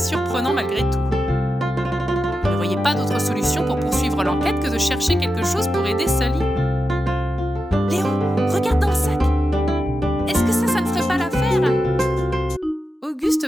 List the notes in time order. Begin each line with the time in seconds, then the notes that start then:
Already playing: F2 F3 E4 F4 G4 A4 B4
0.13 F4
0.30 C4 A4
0.46 G4 C5
0.62 A4
0.77 C2 C4
1.11 C4 A4
1.28 C2 F4
1.61 F4
1.77 F4 C5
1.85 F4
1.92 F4
2.00 F4
2.08 F4
2.16 F4
2.24 F4
2.28 A4
2.32 F4
2.43 G2 D4
2.61 B4
2.77 G4
2.94 D3 B4
3.10 B3 D5
3.27 B4
3.43 D2 D3
3.60 B3
3.77 D3
3.92 D2 C4 G4
4.25 G3 D4
4.41 D4 D5
4.75 G3
5.07 F2 F3
5.25 A4
5.41 F4
5.58 C4 A4
5.74 G4
5.91 A4
6.06 C2 C4
6.40 C4 A4
6.56 C2 F4
6.90 F4
7.06 F4 C5
7.38 F4
7.55 A4
7.71 G2 D4
7.88 B4
7.98 D4
8.04 C4 G4
8.20 D3 B4
8.37 B3 D5
8.54 B4
8.70 D2 D3
8.87 B3
9.03 D3
9.20 D2 C4 G4
9.52 G3 D4
9.68 E4 D5
9.86 B1
10.02 D2 G3 D4
10.19 E2 B4
10.35 F2 F3 F4, shaker
10.53 A4
10.68 F4 C5
10.85 C4 A4
10.99 C5, shaker
11.18 A4, shaker
11.33 C2 C4 B4
11.51 shaker
11.66 C4 A4
11.84 C2 F4
11.99 C5, shaker
12.17 F4, shaker
12.32 C5
12.50 shaker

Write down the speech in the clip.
surprenant malgré tout. Ils ne voyaient pas d'autre solution pour poursuivre l'enquête que de chercher quelque chose pour aider Sully. Léon, regarde dans le sac. Est-ce que ça, ça ne ferait pas l'affaire? Auguste